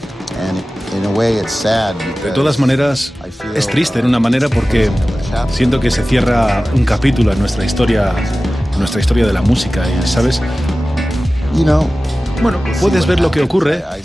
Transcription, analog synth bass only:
0.03 0.30 B1 medium
0.31 0.74 B1 loud
0.77 1.58 B1 loud
1.61 2.14 D2 loud
2.17 2.26 A1 loud
4.52 4.78 E1 loud
4.80 5.22 E1 loud
5.25 6.06 E1 loud
6.09 6.63 G1 loud
6.65 6.75 D2 loud
6.94 7.51 A1 loud
7.51 7.75 G#1 loud
7.78 8.03 A1 medium
8.06 8.43 A1 loud
8.45 8.87 C#2 medium
9.01 9.27 B1 loud
9.29 9.71 B1 medium
9.74 10.55 B1 loud
10.58 11.11 D2 loud
11.14 11.23 A1 loud
11.42 11.99 C#2 loud
11.99 12.23 C2 loud
12.26 12.35 G1 medium
12.37 12.51 A1 loud
12.54 12.91 C#2 medium
12.93 13.35 E2 medium

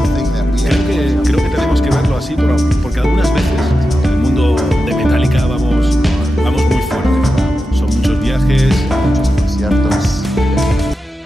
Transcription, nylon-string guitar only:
0.04 0.23 D4 medium
0.71 1.36 D4 medium
1.38 1.56 A4 medium
1.57 1.70 E4 medium
1.71 1.90 D4 medium
2.38 3.03 D4 medium
3.04 3.22 A4 medium
3.24 3.36 E4 medium
3.38 3.56 D4 medium
4.04 4.70 D4 medium
4.71 4.89 A4 medium
4.91 5.03 E4 medium
5.05 5.23 D4 medium
5.71 6.36 D4 medium
6.38 6.56 A4 medium
6.57 6.65 A4 medium
6.71 6.82 A4 medium
7.04 7.22 C4 medium
7.37 7.56 D4 medium
8.04 8.70 D4 medium
8.71 8.89 A4 medium
8.91 9.03 E4 medium
9.04 9.23 D4 medium
9.71 10.36 D4 medium
10.37 10.55 A4 medium
10.57 10.70 E4 medium
10.71 10.90 D4 medium

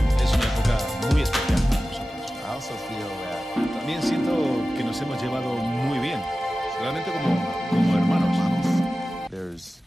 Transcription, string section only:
0.00 2.96 C4 medium
0.00 2.56 A#4 medium
0.00 6.72 F5 medium
0.00 1.81 A5 medium
1.81 5.50 D#3 medium
1.94 9.27 C5 medium
1.94 6.72 D5 medium
2.23 9.27 C6 medium
5.50 9.27 F4 medium
5.68 9.19 A4 medium
5.85 9.27 G5 medium
9.19 9.27 D#3 medium

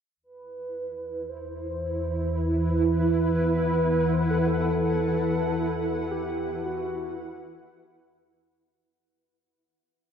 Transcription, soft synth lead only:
0.23 1.31 B4 loud
1.29 2.39 C5 loud
2.37 3.43 B4 loud
3.43 4.15 B4 loud
4.13 4.23 C5 medium
4.22 4.32 B4 medium
4.30 4.40 A4 medium
4.38 4.48 B4 medium
4.47 6.12 A4 loud
6.11 6.66 G4 medium
6.65 7.76 F#4 medium

